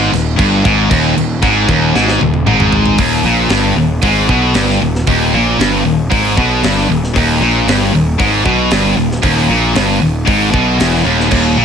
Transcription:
Already playing: G#2
0.12 D#1 D#2, snare, crash
0.36 G1 G2, kick, crash
0.63 G#1 G#2, kick, crash
0.89 D#1 D#2, kick, crash
1.16 D#1 D#2, crash
1.42 G#1 G#2, kick, crash
1.69 D#1 D#2, kick, crash
1.94 G#1 G#2, snare
2.08 snare
2.21 D#1 D#2, high tom
2.34 high tom
2.46 G#1 G#2, mid tom
2.60 mid tom
2.72 floor tom
2.86 floor tom
2.98 D#1 D#2, kick, open hi-hat
3.23 A#1 A#2
3.48 G1 G2, snare, open hi-hat
3.75 D#1 D#2
4.02 G#1 G#2, kick, open hi-hat
4.29 B1 B2, kick
4.54 G1 G2, snare, open hi-hat
4.70 snare
4.81 D#1 D#2
4.95 snare
5.07 D#1 D#2, kick, open hi-hat
5.33 A#1 A#2
5.58 G1 G2, snare, open hi-hat
5.85 D#1 D#2
6.11 G#1 G#2, kick, open hi-hat
6.37 B1 B2, kick
6.63 G1 G2, snare, open hi-hat
6.78 snare
6.89 D#1 D#2
7.04 snare
7.14 D#1 D#2, kick, open hi-hat
7.41 A#1 A#2
7.67 G1 G2, snare, open hi-hat
7.93 D#1 D#2
8.19 G#1 G#2, kick, open hi-hat
8.45 B1 B2, kick
8.71 G1 G2, snare, open hi-hat
8.97 D#1 D#2
9.11 snare
9.22 D#1 D#2, kick, open hi-hat
9.48 A#1 A#2
9.73 G1 G2, snare, open hi-hat
9.99 D#1 D#2
10.25 G#1 G#2, kick, open hi-hat
10.51 B1 B2, kick
10.77 E1 E2, open hi-hat
10.81 snare
10.94 snare
11.03 D#1 D#2
11.20 snare
11.30 D#1 D#2, kick, crash
11.56 A#1 A#2

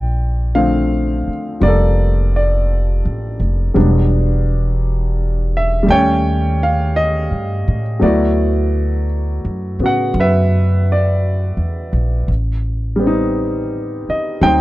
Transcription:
Already playing: A#1 F4 D5 G5
0.55 D3 F3 A3 C4 F5
1.28 muted upright bass stroke
1.60 F1 F3 G3 A#3 D5
1.68 A4
2.36 D5
3.05 A1
3.40 F1
3.74 E1 F#3 G3 B3 D4
5.57 E5
5.83 G3 A3
5.88 D#2 C#5 G5
5.94 C#4
6.63 F5
6.96 D#5
7.31 G2
7.68 A2
8.00 D2 F#3 A3 B3 D5
8.04 E4 F#4
9.45 F#2
9.79 A2 C#3 B3
9.83 F#4 F#5
10.14 F#2
10.20 B4 E5
10.92 D5
11.57 E2
11.93 A#1
12.28 A1
12.96 G3 B3
13.03 C4 D#4
14.09 D#5, muted upright bass stroke
14.41 D2 F#3 C4 D#4 G5
14.46 C5

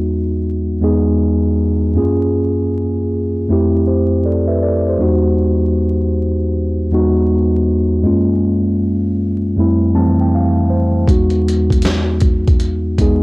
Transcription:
Already playing: E2 G#3 B3 D#4 F#4
0.80 E2 G#3 B3 D#4 G#4
1.94 F#2 A#3 C#4 F4 G#4
3.48 F2 A3 C4 E4 G4
3.87 G4 C5
4.25 A4 D5
4.48 B4 E5
4.63 A4 D5
4.88 G4 C5
4.98 E2 G#3 B3 D#4 F#4
6.91 E2 G#3 B3 D#4 F#4
8.03 F#2 G#3 A#3 C#4 F4
9.56 F2 G3 A3 C4 E4
9.94 F2 E3 G3 A3 C4 A5
10.21 G5
10.35 F5
10.70 C5
11.07 E2 G#3 B3 D#4 F#4, kick, closed hi-hat
11.30 closed hi-hat
11.48 closed hi-hat
11.70 kick, closed hi-hat
11.82 snare, closed hi-hat
12.21 kick, closed hi-hat
12.48 kick, closed hi-hat
12.60 closed hi-hat
12.98 E2 G#3 B3 D#4 G#4, kick, closed hi-hat

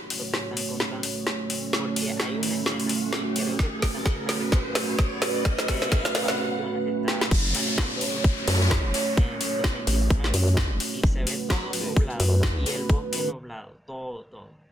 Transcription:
Already playing: A3 C#4 F#4 C#5, riser
0.10 open hi-hat
0.34 snare
0.57 open hi-hat
0.80 snare
1.03 open hi-hat
1.27 snare
1.50 open hi-hat
1.73 snare
1.96 open hi-hat
2.20 snare
2.43 open hi-hat
2.66 snare
2.80 open hi-hat
2.89 open hi-hat
3.13 snare
3.36 open hi-hat
3.59 B4, kick, snare
3.82 kick, snare, open hi-hat
4.06 kick, snare
4.29 snare, open hi-hat
4.52 kick, snare
4.75 snare, open hi-hat
4.99 kick, snare
5.22 snare, open hi-hat
5.45 kick, snare
5.59 snare
5.68 kick, snare, open hi-hat
5.82 snare
5.92 kick, snare
6.05 snare
6.15 snare, open hi-hat
6.28 snare
7.08 snare
7.21 snare
7.31 F#1 A3 C#4 F#4 C#5, kick, closed hi-hat, crash, downlifter
7.55 closed hi-hat, open hi-hat
7.78 kick, snare, closed hi-hat
8.01 closed hi-hat, open hi-hat
8.24 kick, closed hi-hat
8.37 closed hi-hat
8.48 F#2, snare, closed hi-hat, open hi-hat
8.54 snare, closed hi-hat
8.61 snare, closed hi-hat
8.65 snare, closed hi-hat
8.70 kick, snare
8.94 snare, closed hi-hat, open hi-hat
9.17 kick, closed hi-hat
9.41 closed hi-hat, open hi-hat
9.64 kick, snare, closed hi-hat
9.87 A1, closed hi-hat, open hi-hat
10.10 A1, kick, closed hi-hat
10.24 snare
10.34 F#2, closed hi-hat, open hi-hat
10.47 closed hi-hat
10.57 kick, snare, closed hi-hat
10.80 closed hi-hat, open hi-hat
11.03 F#1 B4, kick, closed hi-hat
11.27 closed hi-hat, open hi-hat
11.50 kick, snare, closed hi-hat
11.73 closed hi-hat, open hi-hat
11.96 kick, closed hi-hat
12.10 closed hi-hat
12.20 F#2, closed hi-hat, open hi-hat
12.43 kick, snare, closed hi-hat
12.66 snare, closed hi-hat, open hi-hat
12.89 kick, closed hi-hat
13.12 closed hi-hat, open hi-hat

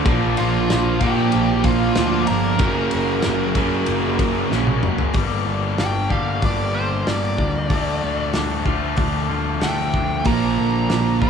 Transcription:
0.05 A#1 A#2 F3 A#3 D4, kick, ride
0.37 A#1 F4 F5, ride
0.70 A#1, snare, ride
1.00 A#2 F3 A#3 D4 G4 G5, kick, ride
1.32 A#1, ride
1.64 F4 F5, kick, ride
1.95 D2 A#2 F3 A#3 D4, snare, ride
2.27 G1 A#4 A#5, ride
2.59 F#1 F#2 C#3 F#3 A#3, kick, ride
2.63 C#4
2.91 F#1, ride
3.22 snare, ride
3.26 F#1
3.55 F#2 C#3 F#3 A#3 C#4, kick, ride
3.86 F#1, ride
4.19 kick, ride
4.50 A#1 F#2 C#3 F#3 A#3 C#4, snare
4.67 high tom
4.83 F#1, mid tom
4.98 floor tom
5.13 G1 G2 D3 G3 A#3 D4, kick, open hi-hat
5.46 G1 G3
5.78 G1 D4 G5, snare, open hi-hat
6.09 G1 G2 D3 G3 A#3 D4 G4 F5, kick
6.42 G1 D4 D5, kick, open hi-hat
6.74 G4 C5
7.05 G1 A#3 D5, snare, open hi-hat
7.37 D2 D4, kick
7.69 D2 D3 F3 A3 D4, kick, open hi-hat
8.02 D2 D3
8.33 D2 D4, snare, open hi-hat
8.66 D3 F3 A3 D4 F4, kick
8.96 D2 D4, kick, open hi-hat
9.30 D2 F4
9.61 D2 A3 G5, snare, open hi-hat
9.93 D2 D4, kick
10.25 A#1 A#2 F3 A#3 D4 A#5, kick, open hi-hat
10.57 A#1 D3
10.89 A#1 D4, snare, open hi-hat
11.21 A#1 A#2 F3 A#3 D4 F4 C6, kick

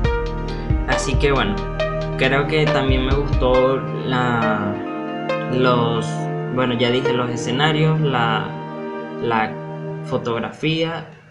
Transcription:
0.04 D#1 D#3 A#3 D#4 G4 A#4 D5 G5 D6, kick, closed hi-hat
0.26 closed hi-hat
0.48 G4, closed hi-hat
0.70 D#1 D#4, kick
0.92 A#3 D5, clap, closed hi-hat
1.14 D#1, kick
1.36 D6, closed hi-hat
1.58 D#5, closed hi-hat
1.80 C5 D#5 D6, closed hi-hat
2.01 closed hi-hat
2.23 G4, closed hi-hat
2.45 D#4
2.67 D4 D5, clap, closed hi-hat
2.89 D1, kick
3.11 D#1 D6, closed hi-hat
3.33 D#1 D#5, kick, closed hi-hat
3.54 D#3 A3 C4 F4 A4 C5 F5 D#6
3.99 A4
4.21 F4
4.42 D#4 D#5
4.86 D#6
5.08 F5
5.29 C5 D#6
5.74 A4
5.95 F4
6.18 D#4
6.61 D#6
6.83 F5
6.99 D4
7.05 D#3 A#3 D#4 G4 A#4 D5 G5
7.11 G4

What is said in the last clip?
Así que bueno, creo que también me gustó la los bueno, ya dije los escenarios, la la fotografía,